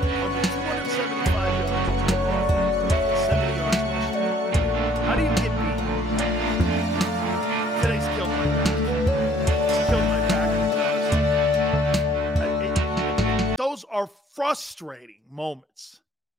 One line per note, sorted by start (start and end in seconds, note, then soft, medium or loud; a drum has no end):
0.00 0.81 F#1 medium
0.00 1.26 D3 medium
0.00 0.84 B3 medium
0.00 0.44 C#4 medium
0.00 1.34 F#4 medium
0.00 0.83 F#4 medium
0.00 0.85 B4 loud
0.00 1.23 B4 medium
0.00 4.51 F#5 medium
0.00 1.23 C#6 medium
0.00 kick medium
0.04 0.87 B3 soft
0.04 0.86 C#4 medium
0.44 2.90 C#4 medium
0.44 snare loud
0.44 closed hi-hat medium
0.44 tambourine medium
0.84 1.34 B3 medium
0.84 1.27 C#4 medium
0.84 1.25 F#4 medium
0.88 1.28 B3 soft
1.24 1.84 F#1 medium
1.24 2.88 F#2 medium
1.24 4.55 F#2 medium
1.24 2.89 C#3 medium
1.24 2.89 F#3 medium
1.24 13.56 A3 medium
1.24 4.52 A4 medium
1.24 4.52 C#6 medium
1.24 kick loud
1.24 closed hi-hat medium
1.29 2.91 A3 medium
1.29 2.91 F#4 medium
1.67 3.31 A3 medium
1.88 2.07 F#1 loud
2.08 3.27 F#1 loud
2.08 2.32 C#5 medium
2.08 snare medium
2.08 closed hi-hat medium
2.08 tambourine medium
2.30 2.93 D5 loud
2.49 4.63 F#4 medium
2.49 kick medium
2.89 3.31 F#2 medium
2.89 3.31 C#3 medium
2.89 3.32 F#3 medium
2.89 3.32 A3 medium
2.89 3.72 C#4 medium
2.89 3.32 C#4 medium
2.89 3.29 F#4 medium
2.89 4.16 E5 loud
2.89 kick loud
2.89 closed hi-hat medium
3.30 4.10 C#2 medium
3.30 4.13 A3 medium
3.30 4.56 A3 soft
3.30 4.54 F#4 medium
3.30 kick medium
3.35 4.55 F#3 soft
3.72 snare loud
3.72 closed hi-hat medium
3.72 tambourine medium
4.13 4.95 A3 medium
4.13 5.79 D5 medium
4.53 5.13 A#1 loud
4.53 6.17 A#2 medium
4.53 7.84 A#2 medium
4.53 6.19 D3 medium
4.53 7.80 D5 medium
4.53 7.81 F5 medium
4.53 7.80 A#5 medium
4.53 kick loud
4.53 closed hi-hat medium
4.57 6.20 A3 medium
4.57 6.21 D4 medium
4.57 6.21 F4 medium
4.96 6.60 A3 medium
5.17 5.36 A#1 loud
5.37 6.56 A#1 loud
5.37 6.18 D4 medium
5.37 snare medium
5.37 closed hi-hat medium
5.37 tambourine medium
5.78 7.92 F4 medium
6.18 7.42 A#2 medium
6.18 7.81 D3 medium
6.18 7.46 A3 medium
6.18 7.01 D4 medium
6.18 7.44 D4 medium
6.18 7.40 F4 medium
6.18 closed hi-hat medium
6.60 7.38 F2 medium
6.60 7.42 A3 medium
6.60 kick medium
7.01 8.65 D4 medium
7.01 snare loud
7.01 closed hi-hat medium
7.01 tambourine medium
7.42 8.24 A3 medium
7.42 7.85 D4 medium
7.42 7.83 F4 medium
7.46 7.84 A3 medium
7.81 8.42 D2 loud
7.81 9.46 D3 medium
7.81 11.13 D3 medium
7.81 9.47 E3 medium
7.81 11.09 E5 medium
7.81 11.09 F#5 medium
7.81 11.09 A5 medium
7.81 kick loud
7.81 closed hi-hat medium
7.85 9.48 A3 medium
7.85 9.49 D4 loud
7.85 9.50 F#4 medium
8.25 9.89 A3 medium
8.45 8.64 D2 medium
8.65 9.85 D2 loud
8.65 9.48 E4 medium
8.65 8.89 A4 medium
8.65 snare loud
8.65 closed hi-hat medium
8.65 tambourine medium
8.87 9.09 B4 loud
9.06 12.35 F#4 medium
9.06 9.50 C#5 loud
9.06 kick loud
9.47 11.10 D3 medium
9.47 10.71 E3 medium
9.47 10.74 A3 medium
9.47 9.69 D4 medium
9.47 10.72 D4 medium
9.47 10.69 F#4 medium
9.47 10.71 D5 loud
9.47 kick loud
9.47 closed hi-hat medium
9.69 10.29 E4 medium
9.89 10.67 A1 loud
9.89 10.71 A3 medium
9.89 kick medium
10.30 11.21 E4 medium
10.30 snare loud
10.30 closed hi-hat medium
10.30 tambourine medium
10.70 11.53 A3 medium
10.70 11.13 D4 medium
10.70 11.11 F#4 soft
10.70 13.55 D5 loud
10.74 11.11 A3 soft
11.10 11.71 D2 loud
11.10 12.74 D3 medium
11.10 13.56 D3 medium
11.10 12.76 A3 medium
11.10 13.56 A4 medium
11.10 13.56 F#5 medium
11.10 13.56 C#6 medium
11.10 kick loud
11.10 closed hi-hat medium
11.17 12.78 F#4 medium
11.54 13.18 A3 medium
11.73 11.93 D2 loud
11.94 13.14 D2 loud
11.94 snare medium
11.94 closed hi-hat medium
11.94 tambourine medium
12.35 13.56 F#4 medium
12.35 kick medium
12.76 13.17 D3 medium
12.76 13.18 A3 medium
12.76 13.16 F#4 loud
12.76 kick loud
12.76 snare medium
12.76 closed hi-hat medium
12.97 snare medium
13.17 13.56 A1 medium
13.17 13.56 A3 medium
13.17 13.56 F#4 medium
13.17 snare medium
13.22 13.56 A3 medium
13.39 snare medium